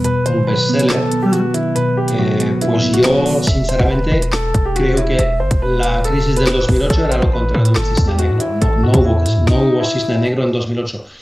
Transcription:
<<
  \new Staff \with { instrumentName = "Upright piano" } { \time 4/4 \key e \minor \tempo 4 = 140 b'8 c''8 b'4 a'8. g'16 fis'8 e'8 | b'8 g'8 fis'4 e'8. fis'4~ fis'16 | e''8 c''8 b'4 a'8. g'16 fis'8 e'8 | e''8 c''8 b'4 a'8. b'4~ b'16 |
a'8 c''8 b'4 a'8. g'16 fis'8 e'8 | a'8 fis'8 e'4 dis'8. e'4~ e'16 | }
  \new Staff \with { instrumentName = "Synth keys" } { \clef bass \time 4/4 \key e \minor b,8 dis8 fis8 b8 b'8 b4 dis8 | b,4 fis8 b8 b'8 b4 dis8 | r1 | r1 |
r1 | r1 | }
  \new Staff \with { instrumentName = "808-style bass" } { \clef bass \time 4/4 \key e \minor r1 | r1 | e,,8. e,,8. e,,4 e,,4. | e,,8 g,,16 e,,2~ e,,8. e,,8 |
a,,8. a,,8. a,8 g,,8 e,8. a,16 r8 | a,,8 a,16 e,8. a,16 e,16 r2 | }
  \new DrumStaff \with { instrumentName = "Drums" } \drummode { \time 4/4 hh8 hh8 r8. hh16 <hc sn>8 hh8 hh8 hh8 | hh8. hh16 r8 hh8 hh8. hh16 <hc hh sn>8 hho8 | <hh bd>8 hh16 bd16 r8. hh16 <hc sn>8 <hh bd>8 hh8 hh8 | hh8. <hh bd>16 r8 hh8 hh8. hh16 <hc hh sn>8 <hho bd>8 |
<hh bd>8 hh16 bd16 r8. hh16 <hc sn>8 <hh bd>8 hh8 hh8 | hh8. <hh bd>16 r8 hh8 <bd sn>4 r4 | }
>>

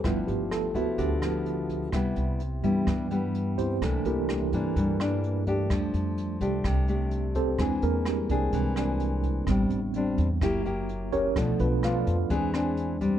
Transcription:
<<
  \new Staff \with { instrumentName = "Tine electric piano" } { \time 4/4 \key c \major \tempo 4 = 127 f'8 g'8 a'8 fis'8 g'2~ | g'4 r2 r8 <c' e' g' c''>8 | <a a'>8 <bes e' g' bes'>8 <g d' e' g'>8 r2 r8 | r2. r8 <c' g' a' c''>8 |
<e' gis'>8 <bes bes'>8 <g d' e' g'>8 r2 r8 | r2. r8 <cis' g' ais' cis''>8 | <f' a'>8 <b d' f' b'>8 <f' b' d'' f''>8 r2 r8 | }
  \new Staff \with { instrumentName = "Tine electric piano" } { \time 4/4 \key c \major <f a b e'>4. r2 r8 | r4. <e b d'>8 r2 | <e bes d'>4. r2 r8 | <g a d'>4. <g a d'>8 r2 |
<gis bis d'>2 <gis bis d'>8 r4. | <g b c' d'>8 r4. <ais e'>4. r8 | <f a d'>4. r8 <gis c' d'>4. r8 | }
  \new Staff \with { instrumentName = "Nylon-string guitar" } { \time 4/4 \key c \major << { <f b e'>4. <f b e'>4 <f b e'>4. | <g b e'>4 r8 <g b e'>4 <g b e'>4. | <e bes d'>4. <e bes d'>4 <e bes d'>4 <a d' g'>8~ | <a d' g'>4. <a d' g'>4 <a d' g'>4. |
<bis d' gis'>4. <bis d' gis'>4 <bis d' gis'>4. | <g c' d'>8 r8 <g c' d'>8 r8 <ais e' g'>8 <ais e' g'>4. | <f a d'>8 r8 <f a d'>8 r8 <c' d' gis'>8 <c' d' gis'>4 <g c' d'>8 | } \\ { g,2 d2 | c2 g,2 | c2 g,2 | f2 c2 |
e2 e2 | a,2 fis2 | b,2 e2 | } >> }
  \new Staff \with { instrumentName = "Upright bass" } { \clef bass \time 4/4 \key c \major g,,8 g,,4 d,8 d,2 | c,8 c,4 g,8 g,2 | c,8 c,4 g,8 g,2 | f,8 f,4 c,8 c,2 |
e,8 e,4 bis,,8 bis,,2 | a,,8 a,,4 e,8 fis,,2 | b,,8 b,,4 f,8 e,2 | }
  \new DrumStaff \with { instrumentName = "Drums" } \drummode { \time 4/4 <hh bd ss>8 hh8 <hh ss>8 <hh bd>8 <hh bd>8 <hh ss>8 hh8 <hh bd>8 | <hh bd ss>8 hh8 hh8 <hh bd>8 <hh bd ss>8 hh8 hh8 <hh bd>8 | <hh bd ss>8 hh8 <hh ss>8 <hh bd>8 <hh bd>8 <hh ss>8 hh8 <hh bd>8 | <hh bd ss>8 hh8 hh8 <hh bd>8 <hh bd ss>8 hh8 hh8 <hh bd>8 |
<hh bd ss>8 hh8 <hh ss>8 <hh bd>8 <hh bd>8 <hh ss>8 hh8 <hh bd>8 | <hh bd ss>8 hh8 hh8 <hh bd>8 <hh bd ss>8 hh8 hh8 <hh bd>8 | <hh bd ss>8 hh8 <hh ss>8 <hh bd>8 <hh bd>8 <hh ss>8 hh8 <hh bd>8 | }
>>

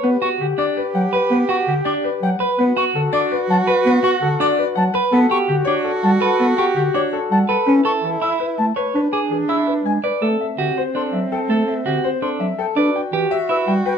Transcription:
<<
  \new Staff \with { instrumentName = "Flute" } { \time 7/8 \key g \lydian \tempo 4 = 165 r8 cis'''8 r8 d'''8 r8 g''8 r8 | r8 cis'''8 r8 d'''8 r8 g''8 r8 | r8 cis'''8 r8 d'''8 r8 a''8 r8 | r8 cis'''8 r8 d'''8 r8 a''8 r8 |
r8 cis'''8 r8 d'''8 r8 a''8 r8 | r8 cis'''8 r8 d'''8 r8 a''8 r8 | r8 cis'''8 r8 e'''8 r8 a''8 r8 | r8 d'''8 r8 e'''8 r8 gis''8 r8 |
\key a \dorian r2 c'''8 r8 g''8 | r2 c'''8 r8 g''8 | r2 e'''8 r8 g''8 | }
  \new Staff \with { instrumentName = "Grand piano" } { \time 7/8 \key g \lydian b'8 fis''8 g'8 d''8 b'8 fis''8 b'8 | b'8 fis''8 g'8 d''8 b'8 fis''8 b'8 | b'8 fis''8 a'8 d''8 b'8 fis''8 b'8 | b'8 fis''8 a'8 d''8 b'8 fis''8 b'8 |
a'8 fis''8 g'8 cis''8 a'8 fis''8 a'8 | a'8 fis''8 g'8 cis''8 a'8 fis''8 a'8 | b'8 a''8 a'8 e''8 b'8 a''8 b'8 | b'8 gis''8 gis'8 e''8 b'8 gis''8 b'8 |
\key a \dorian a'8 e''8 g'8 c''8 a'8 e''8 a'8 | a'8 e''8 g'8 c''8 a'8 e''8 a'8 | b'8 g''8 g'8 e''8 b'8 g''8 b'8 | }
  \new Staff \with { instrumentName = "Clean electric guitar" } { \time 7/8 \key g \lydian r8 fis'8 r8 d'8 r4 b'8 | r8 fis'8 r8 d'8 r4 b'8 | r8 fis'8 r8 d'8 r4 b'8 | r8 fis'8 r8 d'8 r4 b'8 |
r8 g'8 r8 d'8 r4 b'8 | r8 g'8 r8 d'8 r4 b'8 | r8 a'8 r8 e'8 r4 cis''8 | r8 gis'8 r8 e'8 r4 d''8 |
\key a \dorian a'8 r8 fis'8 r8 d'8 r4 | a'8 r8 fis'8 r8 d'8 r4 | d''8 r8 g'8 r8 e'8 r4 | }
  \new Staff \with { instrumentName = "Soprano saxophone" } { \time 7/8 \key g \lydian g'2.~ g'8~ | g'2. r8 | fis'2.~ fis'8~ | fis'2. r8 |
fis'2.~ fis'8~ | fis'2. r8 | e'2. r8 | d'2. r8 |
\key a \dorian c'2.~ c'8~ | c'2. r8 | fis'2.~ fis'8 | }
  \new Staff \with { instrumentName = "Bass clarinet" } { \clef bass \time 7/8 \key g \lydian b8 r8 d8 r4 fis8 r8 | b8 r8 d8 r4 fis8 r8 | b8 r8 d8 r4 fis8 r8 | b8 r8 d8 r4 fis8 r8 |
b8 r8 d8 r4 g8 r8 | b8 r8 d8 r4 g8 r8 | cis'8 r8 e8 r4 a8 r8 | d'8 r8 e8 r4 gis8 r8 |
\key a \dorian a8 r8 d8 r4 fis8 r8 | a8 r8 d8 r4 fis8 r8 | d'8 r8 e8 r4 g8 r8 | }
>>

